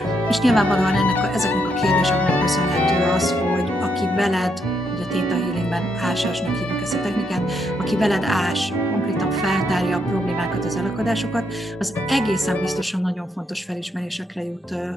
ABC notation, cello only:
X:1
M:2/4
L:1/8
Q:1/4=132
K:Dmix
V:1 name="Cello"
E2 F2 | [K:Bm] D4 | E2 F2- | F2 _A2 |
F3 z | B, D C B, | F, G, B, ^A, | B, D C B, |
F,3 z | [K:D] B, D C B, | D F E D | B, E D B, |
C2 z2 | B2 A2 |]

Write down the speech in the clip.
és nyilvánvalóan ennek a, ezeknek a kérdéseknek köszönhető az, hogy aki veled ugye Theta Healingben ásásnak hívjuk ezt a technikát, aki veled ás, konkrétan feltárja a problémákat, az elakadásokat, az egészen biztosan nagyon fontos felismerésekre jut,